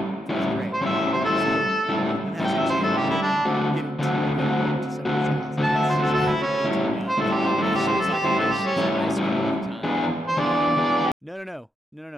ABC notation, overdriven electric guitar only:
X:1
M:4/4
L:1/8
Q:"Swing" 1/4=151
K:Amix
V:1 name="Overdriven electric guitar"
z [A,,G,CE] z2 [A,,G,CE] z [A,,G,CE] z | z [A,,G,CE] z2 [A,,G,CE] z [A,,G,CE] z | z [D,A,=CF] z2 [D,A,CF] z [D,A,CF] z | z [D,A,=CF] z2 [D,A,CF] z [D,A,CF] z |
z [A,,G,CE] z2 [A,,G,CE] z [A,,G,CE] z | z [A,,G,CE] z2 [A,,G,CE] z [A,,G,CE] z | z [E,B,D^G] z2 [E,B,DG] z [E,B,DG] z |]